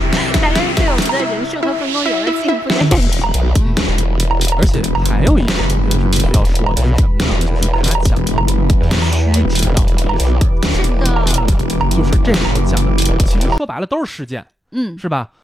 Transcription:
Already playing: C2 C3 G3 E4 G4 E5, riser
0.13 snare, closed hi-hat
0.34 E4 E5, kick, snare, closed hi-hat
0.56 snare, closed hi-hat
0.77 E4 E5, kick, snare, closed hi-hat
0.88 low woodblock
0.98 snare, closed hi-hat
1.02 closed hi-hat
1.06 closed hi-hat, low woodblock
1.20 E4 E5, noise sweep
1.63 E4 E5
2.06 E4 E5
2.27 E4 E5
2.48 E4 E5
2.70 E4 E5, snare
2.81 mid tom
2.91 E1 E3 E4 G4 B4 B5, kick, closed hi-hat, crash, impact
3.02 closed hi-hat
3.13 closed hi-hat
3.24 low woodblock
3.34 B1, closed hi-hat
3.55 kick, closed hi-hat
3.77 D2, snare, closed hi-hat
3.88 E1
3.98 closed hi-hat
4.20 closed hi-hat
4.31 low woodblock
4.41 closed hi-hat, open hi-hat
4.48 closed hi-hat, low woodblock
4.63 kick, closed hi-hat
4.74 E1, closed hi-hat
4.84 closed hi-hat
4.95 F#1, low woodblock
5.05 closed hi-hat
5.27 kick, closed hi-hat
5.38 E1
5.48 snare, closed hi-hat
5.59 F#1, low woodblock
5.70 closed hi-hat
5.91 closed hi-hat
6.13 closed hi-hat, open hi-hat
6.20 E1, closed hi-hat
6.34 E1, kick, closed hi-hat
6.45 closed hi-hat
6.55 closed hi-hat
6.66 low woodblock
6.77 B1, closed hi-hat
6.98 kick, closed hi-hat
7.20 D2, snare, closed hi-hat
7.31 E1
7.41 closed hi-hat
7.63 closed hi-hat
7.74 low woodblock
7.84 closed hi-hat, open hi-hat
7.91 closed hi-hat, low woodblock
8.05 kick, closed hi-hat
8.16 E1, closed hi-hat
8.27 closed hi-hat
8.38 F#1, low woodblock
8.48 closed hi-hat
8.70 kick, closed hi-hat
8.81 E2
8.91 snare, closed hi-hat
9.02 low woodblock
9.13 closed hi-hat
9.34 closed hi-hat
9.45 E1
9.55 closed hi-hat, open hi-hat
9.63 E1, closed hi-hat
9.77 E1 D6, kick, closed hi-hat
9.88 closed hi-hat
9.98 closed hi-hat
10.09 low woodblock
10.20 B1, closed hi-hat
10.41 kick, closed hi-hat
10.63 D2, snare, closed hi-hat
10.74 E1
10.84 closed hi-hat
11.06 closed hi-hat
11.16 low woodblock
11.27 closed hi-hat, open hi-hat
11.34 closed hi-hat, low woodblock
11.48 kick, closed hi-hat
11.59 E1, closed hi-hat
11.70 closed hi-hat
11.81 F#1, low woodblock
11.91 closed hi-hat
12.13 kick, closed hi-hat
12.24 E1
12.34 snare, closed hi-hat
12.45 F#1, low woodblock
12.55 closed hi-hat
12.77 closed hi-hat
12.98 closed hi-hat, open hi-hat
13.05 E1, closed hi-hat
13.20 E1, kick, closed hi-hat
13.31 closed hi-hat
13.41 closed hi-hat
13.52 low woodblock

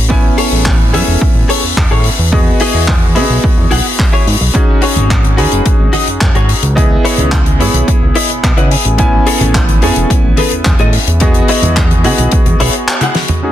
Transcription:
Already playing: A1
0.09 B3 C#4 E4 G#5, kick
0.38 G#4 A4 C#5, open hi-hat
0.52 A1
0.66 kick, clap
0.92 F#2 B3 C#4 E4 G#4 A4 E5 G#5, open hi-hat
1.08 E1
1.21 A1, kick
1.35 A1
1.49 G#4 A4 C#5, open hi-hat
1.63 E2
1.77 E2, muted clean electric guitar stroke, kick, clap
1.91 A2 G#4 A4 C#5
2.04 open hi-hat
2.19 E2, muted clean electric guitar stroke
2.32 B3 F#4 G#4 D#5, kick
2.60 E4 G#4 D#5, open hi-hat
2.74 E2
2.88 kick, clap
3.15 C#3 B3 E4 F#4 G#4 B4 D#5, open hi-hat
3.30 B1
3.44 kick
3.58 E2
3.71 B1 E4 G#4 F#5, open hi-hat
3.99 muted clean electric guitar stroke, kick, clap
4.12 E4 G#4 C#5
4.27 G#2, open hi-hat
4.41 B1, muted clean electric guitar stroke
4.54 C#4 D#4 F#4 G#4, kick, closed hi-hat
4.82 F#4 G#4 C#5, open hi-hat
4.96 G#1, closed hi-hat, high conga, low conga
5.10 kick, clap, closed hi-hat
5.23 closed hi-hat, high conga
5.37 D#2 C#4 D#4 F#4 G#4 B4, open hi-hat
5.52 F#1, closed hi-hat
5.66 G#1, kick, closed hi-hat
5.80 G#1
5.93 F#4 G#4 D#5, open hi-hat, high conga
6.07 F#2, closed hi-hat
6.21 F#2, muted clean electric guitar stroke, kick, clap, closed hi-hat
6.35 G#2 F#4 G#4 C#5, closed hi-hat
6.49 open hi-hat
6.63 C#2, muted clean electric guitar stroke, closed hi-hat
6.75 B3 E4 G#4 D#5, kick, closed hi-hat
7.05 E4 B4 C#5, open hi-hat
7.18 C#2, closed hi-hat, high conga, low conga
7.32 kick, clap, closed hi-hat
7.46 closed hi-hat, high conga
7.59 G#2 B3 E4 G#4 B4 C#5, open hi-hat
7.74 B1, closed hi-hat, high conga
7.88 kick, closed hi-hat
8.02 C#2
8.15 E4 B4 C#5 D#5, open hi-hat
8.30 B2, closed hi-hat
8.43 B2 E5, muted clean electric guitar stroke, kick, clap, closed hi-hat
8.57 C#3 E4 B4 D#5 F#5, closed hi-hat
8.71 G#5, open hi-hat
8.85 A1, muted clean electric guitar stroke, closed hi-hat
8.98 B3 C#4 E4 G#5, kick, closed hi-hat
9.27 G#4 A4 C#5, open hi-hat
9.41 A1, closed hi-hat, high conga, low conga
9.55 kick, clap, closed hi-hat
9.69 closed hi-hat, high conga
9.81 F#2 B3 C#4 E4 G#4 A4 C#5 G#5, open hi-hat
9.96 E1, closed hi-hat
10.10 A1, kick, closed hi-hat
10.24 A1
10.37 G#4 A4 B4, open hi-hat, high conga
10.51 E2, closed hi-hat
10.65 E2, muted clean electric guitar stroke, kick, clap, closed hi-hat
10.79 A2 G#4 A4 D#5, closed hi-hat
10.93 open hi-hat
11.07 E2, muted clean electric guitar stroke, closed hi-hat
11.20 B3 F#4 G#4 D#5, kick, closed hi-hat
11.34 closed hi-hat
11.48 E4 G#4 D#5, open hi-hat
11.62 E2, closed hi-hat, high conga, low conga
11.76 kick, clap, closed hi-hat
11.91 closed hi-hat, high conga
12.03 C#3 B3 E4 F#4 G#4 D#5 F#5, open hi-hat
12.18 B1, closed hi-hat, high conga
12.31 kick, closed hi-hat
12.46 E2, closed hi-hat, low conga
12.60 B1 E4 G#4 C#5, open hi-hat
12.73 closed hi-hat
12.88 muted clean electric guitar stroke, clap, closed hi-hat
13.01 E4 G#4 F#5, clap, closed hi-hat, high tom
13.15 snare, open hi-hat
13.28 muted clean electric guitar stroke, closed hi-hat, mid tom
13.43 G#3 C#4 D#4 F#4 G#4 C#5

